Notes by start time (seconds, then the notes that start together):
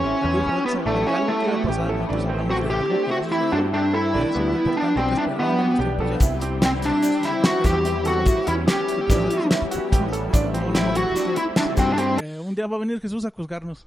Already playing: C#4
0.04 A1 B3 C#4 E4 G4
0.24 E2 C#4
0.46 C#4
0.66 B3
0.86 A1 A3 D4
1.07 C#4 E4
1.28 A3 E4
1.48 F#4
1.68 A1 G4
1.89 A4
2.09 A1 A3 C4 D4 E4 G4
2.29 C4
2.49 C4 F#4
2.70 G4
2.90 D4
3.11 E4 F#4
3.31 E4
3.52 G2 D4 F#4
3.73 D4 G4
3.93 E4 A4
4.13 B1 G3 B3 D4 G4
4.35 D2 B3
4.55 B3
4.77 D4
4.96 B1 C4 D4
5.17 D4 E4
5.38 B3 E4
5.58 F#4
5.79 B1 G4
6.00 A4
6.20 C2 G3 C4 E4 G4, kick, closed hi-hat, shaker
6.41 C4, closed hi-hat
6.62 C4, snare, closed hi-hat
6.82 D4, snare, closed hi-hat
7.02 D4, closed hi-hat, shaker
7.23 E4, snare, closed hi-hat
7.44 E4 F#4, snare, closed hi-hat
7.64 E2 F#4 G4, kick, snare, closed hi-hat, shaker
7.85 G4, closed hi-hat
8.05 F#4 A4, closed hi-hat, shaker
8.26 A1 G3 B3 C#4 E4, kick, closed hi-hat, shaker
8.47 E2 C#4 E4, closed hi-hat
8.68 C#4 G4, snare, closed hi-hat
8.88 closed hi-hat
9.09 A1 D4, kick, snare, closed hi-hat, shaker
9.30 E4, closed hi-hat
9.51 E4, snare, closed hi-hat
9.71 F#4, closed hi-hat, shaker
9.92 A1 G4, kick, closed hi-hat
10.13 A4, closed hi-hat, shaker
10.33 A1 G3 A3 C4 D4 E4, kick, closed hi-hat, shaker
10.54 C4, closed hi-hat
10.74 C4 E4, snare, closed hi-hat
10.95 F#4, closed hi-hat
11.16 D4, snare, closed hi-hat, shaker
11.36 E4, closed hi-hat
11.56 D4 E4, snare, closed hi-hat
11.77 G2 C4 F#4, kick, snare, closed hi-hat, shaker
11.93 D4
11.98 C4 G4, closed hi-hat